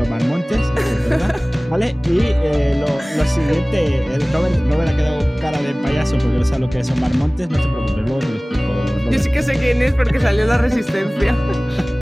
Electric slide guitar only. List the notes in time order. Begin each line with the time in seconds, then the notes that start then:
0.06 B4
0.22 C#5
0.55 B4
2.56 E5
3.22 D5
3.56 C#5
4.07 B4
4.23 C#5
4.74 B4
5.21 A#4
5.41 A#4
5.57 B4
5.90 G4
8.22 A#4
8.56 B4
8.89 C#5
10.21 D5
10.73 B4
10.89 C#5
11.23 B4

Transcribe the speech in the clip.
Omar Montes, esto es verdad. ¿Vale? Y eh, lo, siguiente, eh, Robert, ha quedado con cara de payaso porque no sabe lo que es Omar Montes, no te preocupes, luego te lo explico. Robert. Yo sí que sé quién es porque salió la resistencia.